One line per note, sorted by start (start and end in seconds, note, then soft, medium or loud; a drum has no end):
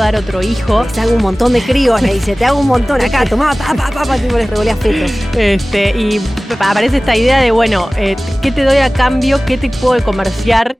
0.00 0.38 E3 medium
0.00 0.39 G3 medium
0.00 0.39 A3 medium
0.00 0.39 D4 medium
0.00 6.88 D4 medium
0.00 0.39 G4 medium
0.00 6.89 E5 medium
0.04 0.64 A1 loud
0.04 kick medium
0.04 closed hi-hat medium
0.04 high bongo medium
0.04 shaker soft
0.09 0.17 D5 medium
0.15 0.69 C#5 loud
0.15 kick loud
0.15 snare loud
0.15 closed hi-hat medium
0.15 high conga loud
0.15 shaker soft
0.30 cross-stick medium
0.30 low conga medium
0.30 shaker soft
0.41 0.65 E3 medium
0.41 0.65 G3 medium
0.41 0.65 A3 medium
0.41 0.65 D4 medium
0.41 0.65 G4 loud
0.41 muted clean electric guitar stroke soft
0.41 open hi-hat loud
0.41 shaker medium
0.56 closed hi-hat medium
0.56 high bongo soft
0.56 shaker soft
0.67 1.29 A1 loud
0.67 2.45 E3 medium
0.67 2.46 G3 medium
0.67 0.87 E4 loud
0.67 0.87 G4 loud
0.67 0.88 A4 loud
0.67 0.95 B4 loud
0.67 0.88 D5 loud
0.67 kick loud
0.67 closed hi-hat medium
0.67 shaker soft
0.82 high conga medium
0.82 shaker soft
0.93 1.45 A4 medium
0.93 open hi-hat loud
0.93 shaker medium
1.07 1.19 E4 medium
1.07 1.19 G4 medium
1.07 1.20 A4 medium
1.07 1.20 D5 loud
1.07 closed hi-hat medium
1.07 shaker soft
1.19 kick loud
1.19 snare loud
1.19 closed hi-hat medium
1.19 shaker soft
1.32 muted clean electric guitar stroke medium
1.32 kick medium
1.32 shaker soft
1.44 1.56 A1 medium
1.44 muted clean electric guitar stroke soft
1.44 open hi-hat loud
1.44 low conga medium
1.44 shaker medium
1.60 closed hi-hat medium
1.60 high conga medium
1.60 shaker soft
1.70 2.10 E4 loud
1.70 2.11 G4 medium
1.70 2.11 A4 medium
1.70 2.11 D5 loud
1.70 kick loud
1.70 closed hi-hat medium
1.70 shaker soft
1.85 cross-stick medium
1.85 high bongo medium
1.85 shaker soft
1.97 2.58 A1 loud
1.97 open hi-hat loud
1.97 shaker medium
2.11 snare soft
2.11 closed hi-hat medium
2.11 high bongo medium
2.11 shaker soft
2.23 kick loud
2.23 snare loud
2.23 closed hi-hat medium
2.23 high conga medium
2.23 shaker soft
2.37 low conga medium
2.37 shaker soft
2.48 2.71 E3 medium
2.48 2.72 G3 medium
2.48 2.72 A3 medium
2.48 2.72 D4 medium
2.48 2.72 G4 loud
2.48 muted clean electric guitar stroke soft
2.48 cross-stick medium
2.48 open hi-hat loud
2.48 high bongo soft
2.48 shaker medium
2.62 2.72 A2 medium
2.62 closed hi-hat medium
2.62 shaker soft
2.74 3.36 E1 loud
2.74 4.52 E3 medium
2.74 4.52 G3 medium
2.74 4.53 B3 medium
2.74 4.53 D4 medium
2.74 2.94 E4 loud
2.74 2.94 F#4 loud
2.74 2.95 G4 loud
2.74 2.95 D5 loud
2.74 kick loud
2.74 closed hi-hat medium
2.74 shaker soft
2.88 high conga medium
2.88 shaker soft
3.00 3.48 E5 loud
3.00 open hi-hat loud
3.00 shaker medium
3.13 3.26 E4 medium
3.13 3.26 F#4 medium
3.13 3.26 G4 medium
3.13 3.26 D5 loud
3.13 closed hi-hat medium
3.13 shaker soft
3.26 kick loud
3.26 snare loud
3.26 closed hi-hat medium
3.26 shaker soft
3.39 muted clean electric guitar stroke medium
3.39 shaker soft
3.51 3.63 E1 medium
3.51 3.64 E5 loud
3.51 muted clean electric guitar stroke soft
3.51 open hi-hat loud
3.51 low conga medium
3.51 shaker medium
3.66 cross-stick medium
3.66 closed hi-hat medium
3.66 high conga medium
3.66 shaker soft
3.77 4.17 E4 loud
3.77 4.18 F#4 medium
3.77 4.18 G4 medium
3.77 4.26 D5 medium
3.77 4.18 D5 loud
3.77 kick loud
3.77 closed hi-hat medium
3.77 shaker soft
3.92 cross-stick medium
3.92 shaker soft
4.04 4.15 B1 medium
4.04 open hi-hat loud
4.04 high bongo medium
4.04 shaker medium
4.18 4.78 E1 loud
4.18 kick medium
4.18 closed hi-hat medium
4.18 high bongo medium
4.18 shaker soft
4.29 kick loud
4.29 snare loud
4.29 closed hi-hat medium
4.29 high conga medium
4.29 shaker soft
4.44 cross-stick medium
4.44 low conga medium
4.44 shaker soft
4.55 4.78 E3 medium
4.55 4.79 G3 medium
4.55 4.79 B3 medium
4.55 4.79 D4 medium
4.55 4.79 F#4 loud
4.55 4.80 B4 loud
4.55 muted clean electric guitar stroke soft
4.55 open hi-hat loud
4.55 shaker medium
4.69 closed hi-hat medium
4.69 high bongo soft
4.69 shaker soft
4.81 5.43 E1 loud
4.81 6.59 E3 medium
4.81 6.60 B3 medium
4.81 5.01 E4 loud
4.81 5.01 F#4 loud
4.81 5.02 G4 loud
4.81 5.30 B4 loud
4.81 5.02 D5 loud
4.81 kick loud
4.81 closed hi-hat medium
4.81 shaker soft
4.96 high bongo soft
4.96 high conga medium
4.96 shaker soft
5.07 open hi-hat loud
5.07 shaker medium
5.21 5.33 E4 medium
5.21 5.33 F#4 medium
5.21 5.33 G4 medium
5.21 5.34 D5 loud
5.21 closed hi-hat medium
5.21 shaker soft
5.33 kick loud
5.33 snare loud
5.33 closed hi-hat medium
5.33 shaker soft
5.47 muted clean electric guitar stroke medium
5.47 kick medium
5.47 shaker soft
5.59 5.70 E1 medium
5.59 muted clean electric guitar stroke soft
5.59 open hi-hat loud
5.59 low conga medium
5.59 shaker medium
5.73 cross-stick medium
5.73 closed hi-hat medium
5.73 high conga medium
5.73 shaker soft
5.85 6.24 E4 loud
5.85 6.25 F#4 medium
5.85 6.25 G4 medium
5.85 6.25 D5 loud
5.85 kick loud
5.85 closed hi-hat medium
5.85 shaker soft
5.99 high bongo medium
5.99 shaker soft
6.11 open hi-hat loud
6.11 shaker medium
6.24 6.34 B1 medium
6.24 snare soft
6.24 closed hi-hat medium
6.24 high bongo medium
6.24 shaker soft
6.36 snare loud
6.36 closed hi-hat medium
6.36 high conga medium
6.36 shaker soft
6.51 clap medium
6.51 low conga medium
6.51 shaker soft
6.62 6.85 E3 medium
6.62 6.85 G3 medium
6.62 6.85 B3 medium
6.62 6.86 D4 medium
6.62 6.86 F#4 loud
6.62 muted clean electric guitar stroke soft
6.62 open hi-hat loud
6.62 high bongo soft
6.62 shaker medium
6.77 clap medium
6.77 shaker soft
6.87 7.49 A1 loud
6.87 8.66 E3 medium
6.87 8.66 G3 medium
6.87 8.66 A3 medium
6.87 8.67 D4 medium
6.87 10.59 D4 medium
6.87 7.08 E4 loud
6.87 7.08 G4 loud
6.87 8.67 G4 medium
6.87 7.08 A4 loud
6.87 7.16 A4 loud
6.87 10.59 D5 medium
6.87 7.09 D5 loud
6.87 kick loud
6.87 closed hi-hat medium
6.87 shaker soft
7.02 high conga medium
7.02 shaker soft
7.14 7.42 C#5 loud
7.14 open hi-hat loud
7.14 shaker medium
7.27 7.40 E4 medium
7.27 7.40 G4 medium
7.27 7.40 A4 medium
7.27 7.41 D5 loud
7.27 closed hi-hat medium
7.27 shaker soft
7.40 7.94 D5 loud
7.40 kick loud
7.40 snare loud
7.40 closed hi-hat medium
7.40 shaker soft
7.53 muted clean electric guitar stroke medium
7.53 shaker soft
7.65 7.77 A1 medium
7.65 muted clean electric guitar stroke soft
7.65 open hi-hat loud
7.65 low conga medium
7.65 shaker medium
7.79 cross-stick medium
7.79 closed hi-hat medium
7.79 high conga medium
7.79 shaker soft
7.91 8.31 E4 loud
7.91 8.32 G4 medium
7.91 8.32 A4 medium
7.91 8.32 D5 loud
7.91 8.20 F#5 loud
7.91 kick loud
7.91 closed hi-hat medium
7.91 shaker soft
8.06 cross-stick medium
8.06 shaker soft
8.17 8.29 E2 medium
8.17 8.71 E5 loud
8.17 open hi-hat loud
8.17 high bongo medium
8.17 shaker medium
8.31 8.91 A1 loud
8.31 kick medium
8.31 closed hi-hat medium
8.31 high bongo medium
8.31 shaker soft
8.43 kick loud
8.43 snare loud
8.43 closed hi-hat medium
8.43 high conga loud
8.43 shaker soft
8.57 cross-stick medium
8.57 low conga loud
8.57 shaker soft
8.69 8.92 E3 medium
8.69 8.92 G3 medium
8.69 8.93 A3 medium
8.69 8.93 D4 medium
8.69 8.93 G4 loud
8.69 10.59 D5 loud
8.69 muted clean electric guitar stroke soft
8.69 open hi-hat loud
8.69 shaker medium
8.82 closed hi-hat medium
8.82 high bongo soft
8.82 shaker soft
8.94 9.56 A1 loud
8.94 10.59 E3 medium
8.94 10.59 G3 medium
8.94 10.59 A3 medium
8.94 10.59 D4 medium
8.94 9.15 E4 loud
8.94 9.15 G4 loud
8.94 10.59 G4 medium
8.94 9.15 A4 loud
8.94 9.16 D5 loud
8.94 kick loud
8.94 closed hi-hat medium
8.94 shaker soft
9.09 high conga loud
9.09 shaker soft
9.22 open hi-hat loud
9.22 shaker medium
9.34 9.47 E4 medium
9.34 9.47 G4 medium
9.34 9.47 A4 medium
9.34 9.47 D5 loud
9.34 closed hi-hat medium
9.34 shaker soft
9.47 kick loud
9.47 snare loud
9.47 closed hi-hat medium
9.47 shaker soft
9.60 muted clean electric guitar stroke medium
9.60 kick medium
9.60 shaker soft
9.72 9.84 A1 medium
9.72 muted clean electric guitar stroke soft
9.72 open hi-hat loud
9.72 low conga medium
9.72 shaker medium
9.87 closed hi-hat medium
9.87 high conga medium
9.87 shaker soft
9.98 10.38 E4 loud
9.98 10.38 G4 medium
9.98 10.39 A4 medium
9.98 10.39 D5 loud
9.98 kick loud
9.98 closed hi-hat medium
9.98 shaker soft
10.12 cross-stick medium
10.12 high bongo medium
10.12 shaker soft
10.25 10.59 A1 loud
10.25 open hi-hat loud
10.25 shaker medium
10.38 snare soft
10.38 closed hi-hat medium
10.38 high bongo medium
10.38 shaker soft
10.50 kick loud
10.50 snare loud
10.50 closed hi-hat medium
10.50 high conga medium
10.50 shaker soft